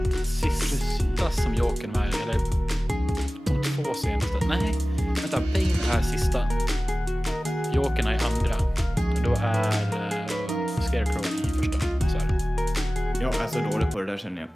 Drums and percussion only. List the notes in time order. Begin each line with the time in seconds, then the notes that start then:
0.05 kick, closed hi-hat
0.11 snare, closed hi-hat
0.18 closed hi-hat
0.24 closed hi-hat
0.43 kick, closed hi-hat
0.61 snare, clap, closed hi-hat
0.81 closed hi-hat
0.90 closed hi-hat
1.00 kick, closed hi-hat
1.18 kick, snare, clap, closed hi-hat
1.38 kick, closed hi-hat
1.57 kick, closed hi-hat
1.63 closed hi-hat
1.69 closed hi-hat
1.76 closed hi-hat
1.95 kick, closed hi-hat
2.13 snare, clap, closed hi-hat
2.33 kick, closed hi-hat
2.39 closed hi-hat
2.45 closed hi-hat
2.52 kick, closed hi-hat
2.70 snare, clap, closed hi-hat
2.90 kick, closed hi-hat
3.09 kick, closed hi-hat
3.15 snare, closed hi-hat
3.21 closed hi-hat
3.28 closed hi-hat
3.46 kick, closed hi-hat
3.65 snare, clap, closed hi-hat
3.84 closed hi-hat
3.94 closed hi-hat
4.04 kick, closed hi-hat
4.22 kick, snare, clap, closed hi-hat
4.41 kick, closed hi-hat
4.60 kick, closed hi-hat, open hi-hat
4.67 closed hi-hat
4.73 closed hi-hat
4.80 closed hi-hat
4.98 kick, closed hi-hat
5.17 snare, clap, closed hi-hat
5.22 closed hi-hat
5.27 closed hi-hat
5.32 closed hi-hat
5.36 kick, closed hi-hat
5.55 kick, closed hi-hat
5.60 closed hi-hat
5.65 kick, closed hi-hat
5.70 closed hi-hat
5.74 kick, closed hi-hat
5.84 snare
5.93 kick, closed hi-hat
6.12 closed hi-hat
6.22 kick
6.32 closed hi-hat
6.50 closed hi-hat
6.60 closed hi-hat
6.69 snare, clap, closed hi-hat
6.88 closed hi-hat
7.07 closed hi-hat
7.26 snare, clap, closed hi-hat
7.45 closed hi-hat
7.64 closed hi-hat
7.74 kick
7.84 closed hi-hat
8.02 closed hi-hat
8.21 snare, clap, closed hi-hat
8.26 closed hi-hat
8.31 closed hi-hat
8.35 closed hi-hat
8.40 kick, closed hi-hat
8.47 closed hi-hat
8.53 closed hi-hat
8.59 kick, closed hi-hat
8.77 kick, snare, clap, closed hi-hat
8.97 kick, closed hi-hat
9.16 closed hi-hat
9.26 kick
9.36 closed hi-hat
9.54 closed hi-hat
9.64 closed hi-hat
9.72 snare, clap, closed hi-hat
9.92 closed hi-hat
10.11 closed hi-hat
10.29 snare, clap, closed hi-hat
10.49 closed hi-hat
10.68 open hi-hat
10.77 kick
10.87 closed hi-hat
11.06 closed hi-hat
11.12 closed hi-hat
11.19 closed hi-hat
11.24 snare, clap, closed hi-hat
11.31 closed hi-hat
11.38 closed hi-hat
11.44 kick, closed hi-hat
11.49 closed hi-hat
11.53 closed hi-hat
11.58 closed hi-hat
11.63 kick, closed hi-hat
11.72 closed hi-hat
11.81 kick, snare, clap, closed hi-hat
12.01 kick, closed hi-hat
12.20 closed hi-hat
12.29 kick
12.39 closed hi-hat
12.58 closed hi-hat
12.67 closed hi-hat
12.76 snare, clap, closed hi-hat
12.96 closed hi-hat
13.15 closed hi-hat
13.33 snare, clap, closed hi-hat
13.53 closed hi-hat
13.72 closed hi-hat
13.81 kick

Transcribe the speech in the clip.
sista Precis. som Jokern i, eller de två senaste. Nej, vänta, Bane är sista. Jokern är andra. Då är eh, Scarecrow i första. Så är det. Jag är så dålig på det där känner jag.